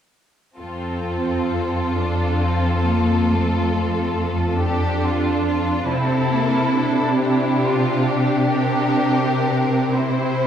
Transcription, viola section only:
0, 0, Header, 1, 2, 480
1, 0, Start_track
1, 0, Key_signature, -1, "major"
1, 0, Tempo, 943396
1, 295, Time_signature, 12, 3, 24, 8
1, 773, Tempo, 900901
1, 1733, Tempo, 860832
1, 3173, Tempo, 879765
1, 4613, Tempo, 941915
1, 5593, End_track
2, 0, Start_track
2, 0, Title_t, "Viola section"
2, 0, Program_c, 0, 48
2, 291, Note_on_c, 0, 60, 23
2, 993, Note_off_c, 0, 60, 0
2, 1015, Note_on_c, 0, 62, 27
2, 1252, Note_on_c, 0, 60, 29
2, 1257, Note_off_c, 0, 62, 0
2, 1487, Note_on_c, 0, 58, 27
2, 1494, Note_off_c, 0, 60, 0
2, 1724, Note_on_c, 0, 57, 26
2, 1728, Note_off_c, 0, 58, 0
2, 2445, Note_on_c, 0, 62, 34
2, 2449, Note_off_c, 0, 57, 0
2, 3164, Note_on_c, 0, 60, 40
2, 3167, Note_off_c, 0, 62, 0
2, 3403, Note_off_c, 0, 60, 0
2, 3403, Note_on_c, 0, 58, 43
2, 3639, Note_on_c, 0, 62, 37
2, 3644, Note_off_c, 0, 58, 0
2, 5321, Note_off_c, 0, 62, 0
2, 5322, Note_on_c, 0, 60, 32
2, 5593, Note_off_c, 0, 60, 0
2, 5593, End_track
0, 0, End_of_file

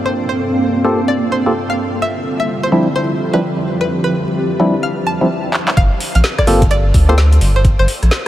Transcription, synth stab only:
0, 0, Header, 1, 2, 480
1, 0, Start_track
1, 0, Tempo, 468750
1, 147, Time_signature, 4, 2, 24, 8
1, 8468, End_track
2, 0, Start_track
2, 0, Title_t, "Synth stab"
2, 0, Program_c, 0, 62
2, 866, Note_on_c, 0, 67, 83
2, 866, Note_on_c, 0, 69, 99
2, 867, Note_on_c, 0, 58, 91
2, 867, Note_on_c, 0, 60, 82
2, 867, Note_on_c, 0, 65, 83
2, 1024, Note_off_c, 0, 58, 0
2, 1024, Note_off_c, 0, 60, 0
2, 1024, Note_off_c, 0, 65, 0
2, 1024, Note_off_c, 0, 67, 0
2, 1024, Note_off_c, 0, 69, 0
2, 1498, Note_on_c, 0, 58, 81
2, 1498, Note_on_c, 0, 60, 72
2, 1498, Note_on_c, 0, 65, 74
2, 1498, Note_on_c, 0, 67, 74
2, 1498, Note_on_c, 0, 69, 89
2, 1558, Note_off_c, 0, 60, 0
2, 1558, Note_off_c, 0, 65, 0
2, 1558, Note_off_c, 0, 67, 0
2, 1558, Note_off_c, 0, 69, 0
2, 1559, Note_off_c, 0, 58, 0
2, 2787, Note_on_c, 0, 53, 91
2, 2787, Note_on_c, 0, 55, 84
2, 2787, Note_on_c, 0, 60, 85
2, 2787, Note_on_c, 0, 64, 98
2, 2788, Note_on_c, 0, 62, 81
2, 2944, Note_off_c, 0, 53, 0
2, 2944, Note_off_c, 0, 60, 0
2, 2944, Note_off_c, 0, 64, 0
2, 2945, Note_off_c, 0, 55, 0
2, 2945, Note_off_c, 0, 62, 0
2, 3416, Note_on_c, 0, 53, 80
2, 3416, Note_on_c, 0, 60, 75
2, 3417, Note_on_c, 0, 55, 72
2, 3417, Note_on_c, 0, 62, 73
2, 3417, Note_on_c, 0, 64, 88
2, 3478, Note_off_c, 0, 53, 0
2, 3478, Note_off_c, 0, 55, 0
2, 3478, Note_off_c, 0, 60, 0
2, 3478, Note_off_c, 0, 62, 0
2, 3478, Note_off_c, 0, 64, 0
2, 4707, Note_on_c, 0, 53, 92
2, 4707, Note_on_c, 0, 60, 84
2, 4708, Note_on_c, 0, 55, 83
2, 4708, Note_on_c, 0, 62, 80
2, 4708, Note_on_c, 0, 64, 101
2, 4864, Note_off_c, 0, 53, 0
2, 4864, Note_off_c, 0, 60, 0
2, 4865, Note_off_c, 0, 55, 0
2, 4865, Note_off_c, 0, 62, 0
2, 4865, Note_off_c, 0, 64, 0
2, 5336, Note_on_c, 0, 60, 74
2, 5336, Note_on_c, 0, 62, 74
2, 5336, Note_on_c, 0, 64, 86
2, 5337, Note_on_c, 0, 53, 80
2, 5337, Note_on_c, 0, 55, 73
2, 5398, Note_off_c, 0, 53, 0
2, 5398, Note_off_c, 0, 55, 0
2, 5398, Note_off_c, 0, 60, 0
2, 5398, Note_off_c, 0, 62, 0
2, 5398, Note_off_c, 0, 64, 0
2, 6628, Note_on_c, 0, 58, 91
2, 6628, Note_on_c, 0, 65, 82
2, 6628, Note_on_c, 0, 67, 83
2, 6628, Note_on_c, 0, 69, 104
2, 6629, Note_on_c, 0, 60, 85
2, 6785, Note_off_c, 0, 58, 0
2, 6785, Note_off_c, 0, 60, 0
2, 6785, Note_off_c, 0, 65, 0
2, 6785, Note_off_c, 0, 67, 0
2, 6785, Note_off_c, 0, 69, 0
2, 7258, Note_on_c, 0, 58, 84
2, 7258, Note_on_c, 0, 69, 88
2, 7259, Note_on_c, 0, 60, 76
2, 7259, Note_on_c, 0, 65, 75
2, 7259, Note_on_c, 0, 67, 76
2, 7319, Note_off_c, 0, 58, 0
2, 7319, Note_off_c, 0, 60, 0
2, 7319, Note_off_c, 0, 65, 0
2, 7319, Note_off_c, 0, 67, 0
2, 7319, Note_off_c, 0, 69, 0
2, 8468, End_track
0, 0, End_of_file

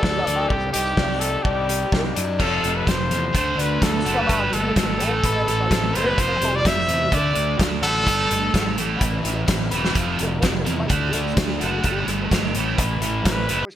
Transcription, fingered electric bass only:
0, 0, Header, 1, 2, 480
1, 0, Start_track
1, 0, Tempo, 472069
1, 512, Time_signature, 4, 2, 24, 8
1, 13880, End_track
2, 0, Start_track
2, 0, Title_t, "Fingered electric bass"
2, 0, Program_c, 0, 33
2, 28, Note_on_c, 0, 38, 85
2, 224, Note_off_c, 0, 38, 0
2, 273, Note_on_c, 0, 38, 76
2, 467, Note_off_c, 0, 38, 0
2, 513, Note_on_c, 0, 36, 83
2, 708, Note_off_c, 0, 36, 0
2, 764, Note_on_c, 0, 36, 84
2, 955, Note_off_c, 0, 36, 0
2, 990, Note_on_c, 0, 36, 84
2, 1381, Note_off_c, 0, 36, 0
2, 1474, Note_on_c, 0, 36, 86
2, 1864, Note_off_c, 0, 36, 0
2, 1954, Note_on_c, 0, 36, 78
2, 2150, Note_off_c, 0, 36, 0
2, 2202, Note_on_c, 0, 42, 77
2, 2439, Note_on_c, 0, 29, 84
2, 2454, Note_off_c, 0, 42, 0
2, 2657, Note_off_c, 0, 29, 0
2, 2679, Note_on_c, 0, 29, 76
2, 2897, Note_off_c, 0, 29, 0
2, 2919, Note_on_c, 0, 29, 82
2, 3137, Note_off_c, 0, 29, 0
2, 3161, Note_on_c, 0, 40, 76
2, 3378, Note_off_c, 0, 40, 0
2, 3399, Note_on_c, 0, 38, 84
2, 3617, Note_off_c, 0, 38, 0
2, 3637, Note_on_c, 0, 38, 77
2, 3856, Note_off_c, 0, 38, 0
2, 3880, Note_on_c, 0, 38, 82
2, 4098, Note_off_c, 0, 38, 0
2, 4133, Note_on_c, 0, 30, 78
2, 4345, Note_off_c, 0, 30, 0
2, 4368, Note_on_c, 0, 31, 88
2, 4583, Note_off_c, 0, 31, 0
2, 4609, Note_on_c, 0, 31, 81
2, 4823, Note_off_c, 0, 31, 0
2, 4845, Note_on_c, 0, 32, 91
2, 5061, Note_off_c, 0, 32, 0
2, 5086, Note_on_c, 0, 33, 81
2, 5302, Note_off_c, 0, 33, 0
2, 5328, Note_on_c, 0, 33, 84
2, 5543, Note_off_c, 0, 33, 0
2, 5570, Note_on_c, 0, 33, 79
2, 5784, Note_off_c, 0, 33, 0
2, 5808, Note_on_c, 0, 33, 88
2, 6023, Note_off_c, 0, 33, 0
2, 6042, Note_on_c, 0, 30, 79
2, 6260, Note_off_c, 0, 30, 0
2, 6291, Note_on_c, 0, 29, 90
2, 6504, Note_off_c, 0, 29, 0
2, 6520, Note_on_c, 0, 29, 84
2, 6738, Note_off_c, 0, 29, 0
2, 6764, Note_on_c, 0, 29, 92
2, 6980, Note_off_c, 0, 29, 0
2, 6997, Note_on_c, 0, 40, 81
2, 7216, Note_off_c, 0, 40, 0
2, 7243, Note_on_c, 0, 38, 83
2, 7460, Note_off_c, 0, 38, 0
2, 7486, Note_on_c, 0, 38, 84
2, 7701, Note_off_c, 0, 38, 0
2, 7726, Note_on_c, 0, 38, 84
2, 7941, Note_off_c, 0, 38, 0
2, 7951, Note_on_c, 0, 33, 79
2, 8173, Note_off_c, 0, 33, 0
2, 8206, Note_on_c, 0, 31, 86
2, 8421, Note_off_c, 0, 31, 0
2, 8449, Note_on_c, 0, 31, 80
2, 8663, Note_off_c, 0, 31, 0
2, 8684, Note_on_c, 0, 32, 81
2, 8900, Note_off_c, 0, 32, 0
2, 8928, Note_on_c, 0, 33, 83
2, 9142, Note_off_c, 0, 33, 0
2, 9160, Note_on_c, 0, 33, 82
2, 9378, Note_off_c, 0, 33, 0
2, 9402, Note_on_c, 0, 33, 81
2, 9618, Note_off_c, 0, 33, 0
2, 9641, Note_on_c, 0, 33, 87
2, 9858, Note_off_c, 0, 33, 0
2, 9877, Note_on_c, 0, 28, 79
2, 10096, Note_off_c, 0, 28, 0
2, 10121, Note_on_c, 0, 29, 87
2, 10338, Note_off_c, 0, 29, 0
2, 10379, Note_on_c, 0, 29, 78
2, 10587, Note_off_c, 0, 29, 0
2, 10610, Note_on_c, 0, 29, 85
2, 10822, Note_off_c, 0, 29, 0
2, 10851, Note_on_c, 0, 40, 85
2, 11063, Note_off_c, 0, 40, 0
2, 11090, Note_on_c, 0, 38, 83
2, 11302, Note_off_c, 0, 38, 0
2, 11332, Note_on_c, 0, 38, 76
2, 11543, Note_off_c, 0, 38, 0
2, 11561, Note_on_c, 0, 38, 86
2, 11777, Note_off_c, 0, 38, 0
2, 11814, Note_on_c, 0, 30, 80
2, 12024, Note_off_c, 0, 30, 0
2, 12044, Note_on_c, 0, 31, 88
2, 12258, Note_off_c, 0, 31, 0
2, 12275, Note_on_c, 0, 31, 79
2, 12493, Note_off_c, 0, 31, 0
2, 12519, Note_on_c, 0, 31, 85
2, 12735, Note_off_c, 0, 31, 0
2, 12761, Note_on_c, 0, 33, 82
2, 12976, Note_off_c, 0, 33, 0
2, 13003, Note_on_c, 0, 33, 85
2, 13217, Note_off_c, 0, 33, 0
2, 13228, Note_on_c, 0, 33, 83
2, 13448, Note_off_c, 0, 33, 0
2, 13479, Note_on_c, 0, 33, 89
2, 13694, Note_off_c, 0, 33, 0
2, 13709, Note_on_c, 0, 30, 85
2, 13880, Note_off_c, 0, 30, 0
2, 13880, End_track
0, 0, End_of_file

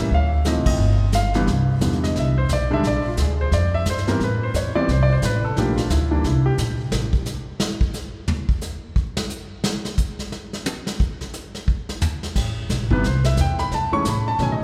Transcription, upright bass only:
0, 0, Header, 1, 3, 480
1, 0, Start_track
1, 0, Key_signature, 0, "major"
1, 0, Tempo, 339943
1, 160, Time_signature, 4, 2, 24, 8
1, 20658, End_track
2, 0, Start_track
2, 0, Title_t, "Upright bass"
2, 0, Program_c, 0, 32
2, 0, Note_on_c, 0, 45, 71
2, 143, Note_off_c, 0, 45, 0
2, 157, Note_on_c, 0, 38, 80
2, 755, Note_off_c, 0, 38, 0
2, 788, Note_on_c, 0, 36, 64
2, 937, Note_off_c, 0, 36, 0
2, 945, Note_on_c, 0, 33, 72
2, 1093, Note_off_c, 0, 33, 0
2, 1101, Note_on_c, 0, 31, 95
2, 2025, Note_off_c, 0, 31, 0
2, 2075, Note_on_c, 0, 36, 74
2, 2546, Note_off_c, 0, 36, 0
2, 2552, Note_on_c, 0, 40, 82
2, 3025, Note_off_c, 0, 40, 0
2, 3034, Note_on_c, 0, 36, 84
2, 3506, Note_off_c, 0, 36, 0
2, 3522, Note_on_c, 0, 35, 88
2, 3991, Note_off_c, 0, 35, 0
2, 3998, Note_on_c, 0, 34, 74
2, 4469, Note_off_c, 0, 34, 0
2, 4478, Note_on_c, 0, 38, 80
2, 4950, Note_off_c, 0, 38, 0
2, 4962, Note_on_c, 0, 41, 89
2, 5432, Note_off_c, 0, 41, 0
2, 5444, Note_on_c, 0, 43, 88
2, 5913, Note_off_c, 0, 43, 0
2, 5928, Note_on_c, 0, 45, 74
2, 6396, Note_off_c, 0, 45, 0
2, 6407, Note_on_c, 0, 40, 86
2, 6876, Note_off_c, 0, 40, 0
2, 6892, Note_on_c, 0, 36, 84
2, 7358, Note_off_c, 0, 36, 0
2, 7369, Note_on_c, 0, 33, 97
2, 7837, Note_off_c, 0, 33, 0
2, 7849, Note_on_c, 0, 34, 76
2, 8317, Note_off_c, 0, 34, 0
2, 8328, Note_on_c, 0, 38, 83
2, 8796, Note_off_c, 0, 38, 0
2, 8811, Note_on_c, 0, 36, 80
2, 9278, Note_off_c, 0, 36, 0
2, 9287, Note_on_c, 0, 34, 87
2, 9756, Note_off_c, 0, 34, 0
2, 9762, Note_on_c, 0, 33, 81
2, 10056, Note_off_c, 0, 33, 0
2, 17442, Note_on_c, 0, 33, 77
2, 17912, Note_off_c, 0, 33, 0
2, 17924, Note_on_c, 0, 35, 85
2, 18073, Note_off_c, 0, 35, 0
2, 18073, Note_on_c, 0, 33, 55
2, 18217, Note_off_c, 0, 33, 0
2, 18226, Note_on_c, 0, 31, 60
2, 18385, Note_off_c, 0, 31, 0
2, 18401, Note_on_c, 0, 36, 86
2, 18870, Note_off_c, 0, 36, 0
2, 18877, Note_on_c, 0, 40, 91
2, 19347, Note_off_c, 0, 40, 0
2, 19364, Note_on_c, 0, 42, 76
2, 19640, Note_off_c, 0, 42, 0
2, 19837, Note_on_c, 0, 45, 85
2, 20305, Note_off_c, 0, 45, 0
2, 20317, Note_on_c, 0, 47, 88
2, 20595, Note_off_c, 0, 47, 0
2, 20658, End_track
3, 0, Start_track
3, 0, Title_t, "Muted upright bass strokes"
3, 19651, Note_on_c, 9, 29, 41
3, 19793, Note_off_c, 9, 29, 0
3, 20609, Note_on_c, 9, 29, 39
3, 20658, Note_off_c, 9, 29, 0
3, 20658, End_track
0, 0, End_of_file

